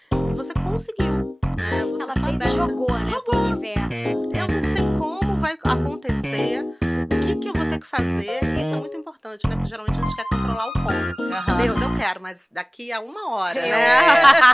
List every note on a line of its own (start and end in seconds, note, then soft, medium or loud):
0.11 0.32 F1 loud
0.11 0.49 C4 medium
0.11 0.49 D#4 medium
0.11 0.50 G4 medium
0.11 0.50 A#4 medium
0.55 0.76 F1 loud
0.99 1.19 C2 medium
0.99 1.31 C4 medium
0.99 1.31 D#4 medium
0.99 1.31 G4 medium
0.99 1.31 A#4 medium
1.43 1.53 F1 medium
1.57 1.78 F2 loud
1.71 2.03 C4 medium
1.71 2.03 D#4 medium
1.71 2.04 G4 medium
1.71 2.04 A#4 loud
2.16 2.36 B1 medium
2.44 2.65 A#1 loud
2.44 2.82 C4 loud
2.44 2.83 D#4 medium
2.44 2.83 F4 medium
2.44 2.83 G#4 loud
2.88 3.08 A#1 medium
3.32 3.52 C2 medium
3.32 3.64 C4 medium
3.32 3.64 D#4 medium
3.32 3.64 F4 medium
3.32 3.64 G4 medium
3.76 3.86 A#1 medium
3.90 4.11 A#2 loud
4.05 4.37 C4 medium
4.05 4.37 D#4 medium
4.05 4.37 F4 medium
4.05 4.37 G#4 medium
4.34 4.44 G#2 medium
4.48 4.59 D#2 medium
4.63 4.73 D2 medium
4.77 4.98 C#2 loud
4.77 5.16 B3 medium
4.77 5.16 D#4 medium
4.77 5.16 F#4 medium
4.77 5.16 G#4 medium
5.21 5.42 C#2 loud
5.65 5.85 D#2 medium
5.65 5.97 B3 medium
5.65 5.97 D#4 medium
5.65 5.97 F#4 medium
5.65 5.97 G#4 medium
6.09 6.19 C#2 medium
6.24 6.44 C#3 loud
6.38 6.70 B3 medium
6.38 6.70 D#4 medium
6.38 6.70 F#4 medium
6.38 6.70 G#4 loud
6.81 7.02 E2 medium
7.11 7.31 D#2 loud
7.11 7.49 A#3 medium
7.11 7.49 C#4 medium
7.11 7.49 F4 medium
7.11 7.49 G#4 loud
7.54 7.75 D#2 medium
7.98 8.18 F2 medium
8.28 8.56 C5 medium
8.28 8.55 F5 medium
8.42 8.58 D#2 medium
8.56 8.77 D#3 medium
8.56 8.70 A#4 medium
8.56 8.70 D#5 medium
8.71 8.99 G#4 medium
8.71 8.99 C#5 medium
9.44 9.64 F1 loud
9.88 10.08 F1 medium
10.03 10.32 C6 medium
10.31 10.51 C2 medium
10.31 10.45 D#6 medium
10.60 10.73 D#6 loud
10.75 10.85 F1 loud
10.88 11.10 F2 loud
10.88 11.02 A#3 medium
10.88 11.02 C4 medium
10.88 11.02 D#4 medium
10.88 11.02 G4 medium
10.88 11.30 F6 loud
11.18 11.31 A#3 medium
11.18 11.31 C4 medium
11.18 11.31 D#4 medium
11.18 11.32 A#4 medium
11.32 11.78 D#6 medium
11.47 11.68 B1 medium
11.47 11.77 A#3 medium
11.47 11.77 C4 medium
11.47 11.77 D#4 medium
11.47 11.77 F4 medium
11.76 11.97 A#1 loud
11.76 12.07 C6 medium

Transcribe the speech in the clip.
E você conseguiu, né? Você Ela foi fez e aberta. jogou, né, Jogou. pro universo. Eu não sei como vai acontecer, o que, que eu vou ter que fazer. E isso é muito importante, né? Porque geralmente a gente quer controlar o como. Deus, eu quero, mas daqui a uma hora, Eu- né?